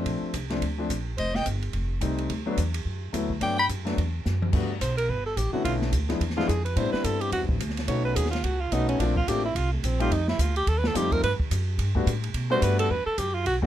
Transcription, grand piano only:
Already playing: F3 A3 C4 D4
0.50 F3 A3 C4 D4
0.78 F3 A3 C4 D4
2.01 G3 A3 C4 D#4
2.46 F#3 A3 B3 D4
3.13 F#3 A3 B3 E4
3.40 F#3 A3 B3 D4
3.85 F#3 A3 B3 D4
4.52 G3 A3 B3 D4 F#4
5.53 D3 A3 B3 C#4 E4
6.09 F3 G#3 B3 D4 E4
6.36 F3 G#3 B3 D4 E4
6.76 G3 B3 C4 D4 E4
7.88 A3 B3 C#4 D#4 F#4
8.72 A3 B3 C#4 D#4 F#4
9.00 A3 A#3 C4 D4 F4
9.27 A3 A#3 C4 D4 F4
10.00 G3 A3 C4 D#4 G4
10.94 G3 A3 C4 D#4 F4
11.95 G3 A3 B3 D4 F#4
12.50 G3 A3 B3 D4 F#4
13.62 G3 A3 B3

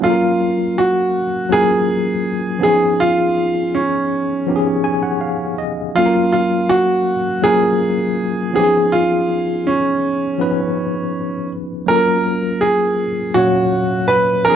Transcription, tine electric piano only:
0.01 F#3 A#3 C#4 A4 F5
0.10 A#4
1.49 F#3 A#3 C#4 F4 A#4
2.59 F3 B3 C#4 D#4
2.63 G#4
4.46 F3 B3 C#4 D#4 G4
4.56 G#4
4.84 G#5
5.03 F#5
5.21 F5
5.58 D#5
5.95 F#3 A#3 C#4 A4 F5
6.06 A#4
7.42 F#3 A#3 C#4 F4 A#4
8.53 F3 B3 C#4 D#4
8.57 G4
8.63 G#4
10.38 F3 B3 C#4 D#4 B4
11.86 F#3 A#3 C#4 F4 A4
11.96 A#4
13.35 A#2 F#3 C#4 C#5 F5
14.46 F3 B3 C#4 D#4 G#4

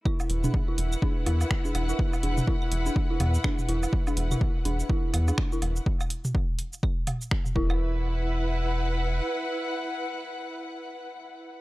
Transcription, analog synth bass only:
0.30 E1
0.78 E1
1.27 E2
1.75 E1
2.23 E1
2.72 E1
3.20 E2
3.69 E1
4.17 E1
4.65 E1
5.14 E2
5.62 E1
7.56 E1

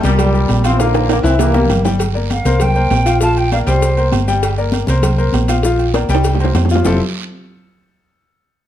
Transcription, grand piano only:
0.04 G3 G4 A#4
0.34 G3 G4 A#4
0.65 F3 F4 F5
0.80 F3 F4 F5
1.09 A#3 A#4 D5
1.23 E3 E4 E5
1.54 G3 G4 A#4
1.85 G3 G4 G5
2.14 A#3 A#4 D5
2.45 A#3 A#4 C5
2.75 A#3 A#4 C5
3.05 F3 F4 F5
3.22 F3 F4 F5
3.52 A#3 A#4 D5
3.67 G3 G4 G5
3.97 A#3 A#4 C5
4.28 G3 G4 G5
4.58 A#3 A#4 D5
4.89 A#3 A#4 C5
5.18 A#3 A#4 C5
5.49 F3 F4 F5
5.65 F3 F4 F5
5.94 A#3 A#4 D5
6.09 G3 G4 G5
6.40 A#3 A#4 C5
6.71 F3 F4 F5
6.85 F3 C4 E4 F4 G4 A4

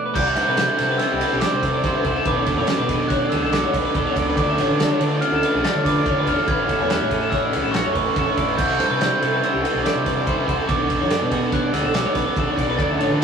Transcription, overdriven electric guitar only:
0.14 C3 G3 C4 E4
0.36 G3 C4 E4
0.57 C3 G3 C4 E4
0.78 G3 C4 E4
1.21 G3 C4 E4
1.41 C3 G3 C4 E4
1.84 C3 G3 C4 E4
2.04 G3 C4 E4
2.26 B2 F#3 B3 D4
2.46 F#3 B3 D4
2.67 B2 F#3 B3 D4
2.89 F#3 B3 D4
3.32 F#3 B3 D4
3.52 B2 F#3 B3 D4
3.94 B2 F#3 B3 D4
4.16 F#3 B3 D4
4.37 D3 F3 A3 D4
4.57 F3 A3 D4
4.79 D3 F3 A3 D4
5.00 F3 A3 D4
5.42 F3 A3 D4
5.63 D3 F3 A3 D4
6.04 D3 F3 A3 D4
6.26 F3 A3 D4
6.46 A2 E3 A3 C#4 E4
6.67 A3 C#4 E4
6.88 E3 A3 C#4 E4
7.09 A3 C#4 E4
7.52 A3 C#4 E4
7.73 A2 E3 A3 C#4 E4
8.16 A2 E3 A3 C#4 E4
8.36 A3 C#4 E4
8.56 C3 E3 G3 C4 E4
8.77 G3 C4 E4
9.00 E3 G3 C4 E4
9.20 G3 C4 E4
9.63 G3 C4 E4
9.84 C3 E3 G3 C4 E4
10.26 C3 E3 G3 C4 E4
10.46 G3 C4 E4
10.68 B2 F#3 B3 D4 F#4
10.88 B3 D4 F#4
11.11 F#3 B3 D4 F#4
11.31 B3 D4 F#4
11.73 B3 D4 F#4
11.94 B2 F#3 B3 D4 F#4
12.37 B2 F#3 B3 D4 F#4
12.58 B3 D4 F#4
12.78 D3 F3 A3 D4 A4
12.99 A3 D4 A4
13.20 F3

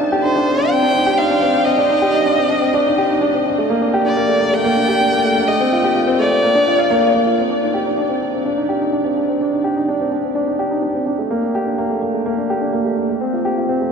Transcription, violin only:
0.23 C5
0.70 G5
1.18 F5
1.65 D#5
4.06 D5
4.53 G5
5.48 D#5
6.19 D5

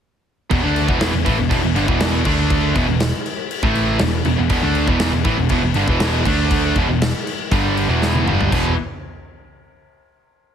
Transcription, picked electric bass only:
0.50 E1
0.64 D2
0.88 E1
1.13 E1
1.26 A1
1.40 E1
1.51 E1
1.64 E1
1.76 G1
1.88 E1
2.25 D2
2.76 E1
2.88 E1
3.63 A1
4.00 E1
4.26 E1
4.38 E1
4.50 E1
4.63 D2
4.87 E1
5.13 E1
5.25 A1
5.38 E1
5.50 E1
5.62 E1
5.75 G1
5.87 E1
6.25 D2
6.76 E1
6.88 E1
7.51 G1
7.88 E1
8.26 G1
8.52 E1

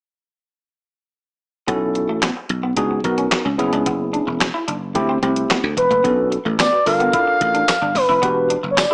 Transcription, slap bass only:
1.68 B1
2.09 A1
2.50 B1
2.77 C#2
3.04 B1
3.45 C#2
3.59 F#1
3.73 C#2
3.86 F#1
4.27 E1
4.68 F#1
4.95 D2
5.23 C2
5.64 D2
5.77 E1
5.91 F#1
6.04 B1
6.46 A1
6.86 G1
7.41 A1
7.82 G1
7.95 G1
8.09 F1
8.23 E1
8.64 F#1

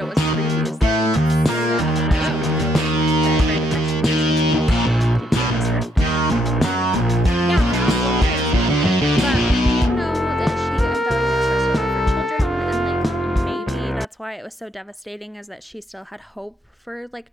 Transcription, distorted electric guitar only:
0.18 D#3
0.34 D#3
0.83 A3
1.17 D#3
1.48 A#3
1.80 D#3
2.12 D#3
2.30 D#3
2.45 D#3
2.62 D#3
2.78 D#3
3.41 D#3
3.58 D#3
3.74 D#3
4.06 D#3
4.54 D#3
4.71 A#2
4.86 A#2
5.35 B2
5.51 A#2
6.00 D#3
6.31 A#2
6.64 F#3
6.95 A#2
7.26 F3
7.58 A#2
7.74 B2
8.23 D#3
8.54 A#2
8.69 D3
8.85 F#3
9.01 D3
9.18 B2
9.34 A#2
9.51 B2

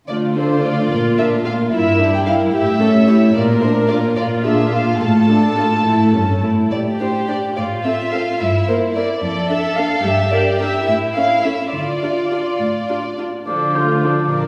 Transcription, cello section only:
0.09 D3
0.92 A#2
1.73 G2
2.54 A2
3.35 A#2
4.17 A#2
5.01 A2
5.86 A2
6.14 G2
6.43 A2
6.72 A#2
7.57 A2
8.40 G2
9.23 F2
10.05 G2
10.88 A2
11.72 D3
12.59 A2
13.47 D3
14.32 A#2

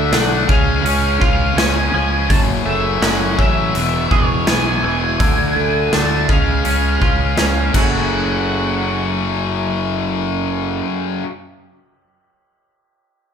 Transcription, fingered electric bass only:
0.12 B1
0.49 C#2
0.83 C#2
1.22 C#2
1.56 C#2
1.93 C#2
2.30 F#1
2.65 F#1
3.02 F#1
3.39 A1
3.75 E1
4.11 E1
4.46 B1
4.83 E1
5.20 D2
5.56 D2
5.93 D2
6.29 C#2
6.66 C#2
7.01 C#2
7.38 C#2
7.74 F#1

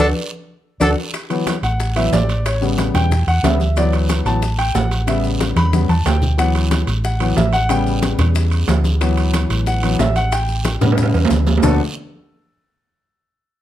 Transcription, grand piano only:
0.81 D4 F#4 A4
1.30 E3 F#3 B3
1.64 F#5
1.96 E3 F#3 B3 E5
2.13 D5
2.46 C#5
2.61 C#3 G3 B3
2.95 G5
3.28 F#5
3.44 C#3 G3 B3 E5
3.77 E3 F#3 B3 D5
4.26 E3 F#3 B3 A5
4.59 G5
4.75 F#5
5.07 C#3 G3 B3 E5
5.57 B5
5.73 C#3 G3 B3
5.90 A5
6.06 G5
6.38 E3 F#3 B3 F#5
7.05 F#5
7.20 E3 F#3 B3
7.37 E5
7.53 F#5
7.69 C#3 G3 B3 G5
9.01 E3 F#3 B3
9.67 F#5
9.83 E3 F#3 B3
10.00 E5
10.16 F#5
10.32 G5
10.81 C#3 G3 B3
11.62 D3 A3 B3 D4 F#4 A4

